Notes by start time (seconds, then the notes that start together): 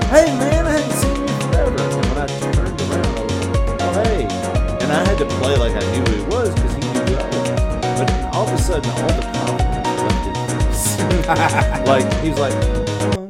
Already playing: G#3 C#4 F4 B4 F5
0.01 C#2 F3 G#3 B3 F4, kick, snare, closed hi-hat, shaker
0.15 shaker
0.27 C#3, open hi-hat
0.39 C#3 F3 G#3 B3 D#4, shaker
0.51 C#2 F3 G#3 B3 D#4 D#5, kick, closed hi-hat, high conga, shaker
0.64 closed hi-hat, low conga, shaker
0.76 C#3, open hi-hat, high conga
0.89 C#3 F3 G#3 B3 D#4, closed hi-hat, shaker
0.91 shaker
0.96 D#5
1.02 C#2 C#5, kick, snare, closed hi-hat, shaker
1.15 finger snap, closed hi-hat, shaker
1.27 C#3 F3 G#3 B3 D#4, open hi-hat, high conga
1.40 C#3, finger snap, closed hi-hat, shaker
1.53 C#2 B4, kick, closed hi-hat, shaker
1.65 F3 G#3 B3 C#4, high conga, low conga, shaker
1.77 C#3 F3 G#3 B3 C#4, open hi-hat
1.91 C#3, closed hi-hat, shaker
2.02 C#2 F3 G#3 B3 F4, kick, snare, closed hi-hat, shaker
2.16 closed hi-hat, shaker
2.28 C#3, open hi-hat
2.41 C#3 F3 G#3 B3 D#4, shaker
2.53 F#1 F3 G#3 A#3 C#4 C#5, kick, closed hi-hat, high conga, shaker
2.66 closed hi-hat, low conga, shaker
2.78 F#2, open hi-hat, high conga
2.91 F#2 F3 G#3 A#3 C#4, closed hi-hat, shaker
3.04 F#1 A#4, kick, snare, closed hi-hat, shaker
3.16 finger snap, closed hi-hat, shaker
3.29 F#2 F3 G#3 A#3 C#4, open hi-hat, high conga
3.42 F#2, finger snap, closed hi-hat, shaker
3.54 F#1 C#5, kick, closed hi-hat, shaker
3.67 F3 G#3 A#3 C#4, high conga, low conga, shaker
3.79 F#2 F3 G#3 A#3 C#4 F5, open hi-hat
3.92 F#2, shaker
4.04 F#1 F3 G#3 A#3 D#4, kick, snare, closed hi-hat, shaker
4.18 shaker
4.30 F#2, open hi-hat
4.42 F#2 F3 G#3 A#3 C#4, shaker
4.54 F#1 F3 G#3 A#3 C#4 D#5, kick, closed hi-hat, high conga, shaker
4.68 closed hi-hat, low conga, shaker
4.80 F#2, open hi-hat, high conga
4.92 F#2 F3 G#3 A#3 C#4, closed hi-hat, shaker
5.05 F#1 C#5, kick, snare, closed hi-hat, shaker
5.18 finger snap, closed hi-hat, shaker
5.29 F#2 F3 G#3 A#3 C#4, open hi-hat, high conga
5.43 F#2, finger snap, closed hi-hat, shaker
5.56 F#1 A#4, kick, closed hi-hat, shaker
5.68 F3 G#3 A#3 C#4, high conga, low conga, shaker
5.69 shaker
5.80 F#2 F3 G#3 A#3 C#4, open hi-hat
5.94 F#2, closed hi-hat, shaker
6.06 F#1, kick, snare, closed hi-hat, shaker
6.19 F3 G#3 A#3 C#4, closed hi-hat, shaker
6.31 F#2, open hi-hat
6.45 F#2, shaker
6.56 B1 F#3 A#3 C#4 D#4 A#5, kick, closed hi-hat, high conga, shaker
6.70 closed hi-hat, low conga, shaker
6.82 B2, open hi-hat, high conga
6.94 B2 F#3 A#3 C#4 D#4, closed hi-hat, shaker
7.06 B1 C#5, kick, snare, closed hi-hat, shaker
7.08 shaker
7.20 finger snap, closed hi-hat, shaker
7.32 B2 F#3 A#3 C#4 D#4, open hi-hat, high conga
7.45 B2, finger snap, closed hi-hat, shaker
7.57 B1 D#5, kick, closed hi-hat, shaker
7.70 F#3 A#3 C#4 D#4, high conga, low conga, shaker
7.83 B2 F#3 A#3 C#4 D#4 F#5, open hi-hat
7.96 B2, shaker
8.08 B1 F#3 A#3 C#4 F#4, kick, snare, closed hi-hat, shaker
8.22 shaker
8.33 B2, open hi-hat
8.46 B2 F#3 A#3 C#4 D#4, shaker
8.58 B1 F#3 A#3 C#4 D#4, kick, closed hi-hat, high conga, shaker
8.71 closed hi-hat, low conga, shaker
8.84 B2, open hi-hat, high conga
8.96 B2 F#3 A#3 C#4 D#4, closed hi-hat, shaker
9.09 B1 F5, kick, snare, closed hi-hat, shaker
9.22 finger snap, closed hi-hat, shaker
9.34 B2 F#3 A#3 C#4 D#4, open hi-hat, high conga
9.47 B2, finger snap, closed hi-hat, shaker
9.59 B1 F#5, kick, closed hi-hat, shaker
9.72 F#3 A#3 C#4 D#4, high conga, low conga, shaker
9.84 B2 F#3 A#3 C#4 D#4 A#5, open hi-hat
9.98 B2, closed hi-hat, shaker
10.09 B1 F#3 A#3 C#4 F#4, kick, snare, closed hi-hat, shaker
10.23 closed hi-hat, shaker
10.35 B2, open hi-hat
10.48 B2 F#3 A#3 C#4 D#4, shaker
10.59 G#1 F#3 G#3 A#3 B3 D#4, kick, closed hi-hat, high conga, shaker
10.73 closed hi-hat, low conga, shaker
10.85 G#2, open hi-hat, high conga
10.98 G#2 F#3 A#3 B3 D#4, closed hi-hat, shaker
11.11 G#1 C#5, kick, snare, closed hi-hat, shaker
11.24 finger snap, closed hi-hat, shaker
11.35 G#2 F#3 A#3 B3 D#4, open hi-hat, high conga
11.49 G#2, finger snap, closed hi-hat, shaker
11.61 G#1 D#5, kick, closed hi-hat, shaker
11.74 F#3 A#3 B3 C#4, high conga, low conga, shaker
11.86 G#2 F#3 A#3 B3 C#4, open hi-hat
11.99 G#2, shaker
12.11 G#1 F#3 A#3 B3 F4, kick, snare, closed hi-hat, shaker
12.25 shaker
12.37 G#2 C#5, open hi-hat
12.49 G#2 F#3 A#3 B3 D#4, shaker
12.62 G#1 F#3 A#3 B3 D#4 G#4 B4, kick, closed hi-hat, high conga, shaker
12.75 closed hi-hat, low conga, shaker
12.87 G#2, open hi-hat, high conga
13.00 G#2 F#3 G#3 B3 D#4, closed hi-hat, shaker
13.12 G#1, kick, snare, closed hi-hat